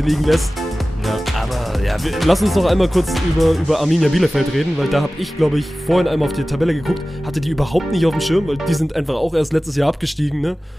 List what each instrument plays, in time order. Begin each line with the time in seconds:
Already playing: wobble bass F1
0.09 open hi-hat, shaker
0.24 wobble bass F1, synth stab F3 C4 A4, kick, closed hi-hat, shaker
0.32 kick, clap, closed hi-hat, shaker
0.56 synth stab F3 C4 A4, open hi-hat, shaker
0.71 wobble bass A1, closed hi-hat, shaker
0.80 kick, closed hi-hat, shaker
1.04 synth stab F3 C4 A4, open hi-hat, shaker
1.18 closed hi-hat, shaker
1.27 kick, clap, closed hi-hat, shaker
1.42 wobble bass A1, shaker
1.51 open hi-hat, shaker
1.65 wobble bass F1, closed hi-hat, shaker
1.75 wobble bass F1, kick, closed hi-hat, shaker
1.89 clap, closed hi-hat
1.98 open hi-hat, shaker
2.13 synth stab F3 C4 A4, closed hi-hat, shaker
2.21 kick, clap, closed hi-hat, shaker
2.36 wobble bass F2, shaker
2.46 wobble bass F2, synth stab F3 C4 A4, open hi-hat, shaker
2.60 wobble bass A1, closed hi-hat, shaker
2.69 kick, closed hi-hat, shaker
2.83 closed hi-hat, shaker
2.93 open hi-hat, shaker
3.07 wobble bass D#1, synth stab F3 C4 A4, closed hi-hat, shaker
3.16 kick, clap, closed hi-hat, shaker
3.31 kick, closed hi-hat, shaker
3.40 wobble bass F2, open hi-hat, shaker
3.54 closed hi-hat, shaker
3.64 analog synth pad D3 A#3 G4, crash, downlifter
4.02 synth stab G3 D4 A#4
4.34 synth stab G3 D4 A#4
4.82 synth stab G3 D4 A#4
5.91 synth stab G3 D4 A#4
6.23 synth stab G3 D4 A#4
6.85 synth stab G3 D4 A#4
7.80 synth stab G3 D4 A#4
8.12 synth stab G3 D4 A#4
8.60 synth stab G3 D4 A#4